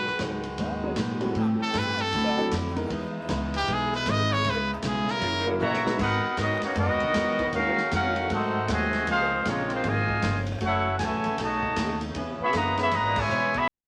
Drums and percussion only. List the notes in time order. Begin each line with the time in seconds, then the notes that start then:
0.07 snare
0.19 kick, snare, hi-hat pedal, ride
0.43 ride
0.58 kick, ride
0.96 kick, snare, hi-hat pedal, ride
1.21 ride
1.35 kick, ride
1.74 kick, snare, hi-hat pedal, ride
1.99 ride
2.13 kick, ride
2.51 kick, snare, hi-hat pedal, ride
2.76 ride
2.90 kick, ride
3.29 kick, snare, hi-hat pedal, ride
3.54 ride
3.68 kick, ride
3.93 snare
4.06 kick, snare, hi-hat pedal, ride
4.44 kick, ride
4.82 kick, snare, hi-hat pedal, ride
5.08 snare
5.22 kick, ride
5.60 hi-hat pedal
5.74 snare
5.87 snare
5.99 kick, crash
6.37 kick, snare, hi-hat pedal, ride
6.62 snare, ride
6.76 kick, ride
7.00 ride
7.14 kick, snare, hi-hat pedal, ride
7.39 kick, ride
7.53 kick, ride
7.78 snare
7.91 kick, snare, hi-hat pedal, ride
8.16 ride
8.30 kick, ride
8.68 kick, snare, hi-hat pedal, ride
8.93 snare, ride
9.07 kick, ride
9.45 kick, snare, hi-hat pedal, ride
9.70 ride
9.84 kick, ride
10.09 kick
10.22 kick, snare, hi-hat pedal, ride
10.46 ride
10.61 kick, ride
10.99 kick, snare, hi-hat pedal, ride
11.24 ride
11.38 kick, snare, ride
11.63 kick
11.76 kick, snare, hi-hat pedal, ride
12.01 ride
12.15 kick, ride
12.53 kick, snare, hi-hat pedal, ride
12.77 snare, ride
12.91 kick, snare, ride
13.16 kick, crash
13.30 hi-hat pedal
13.54 kick, ride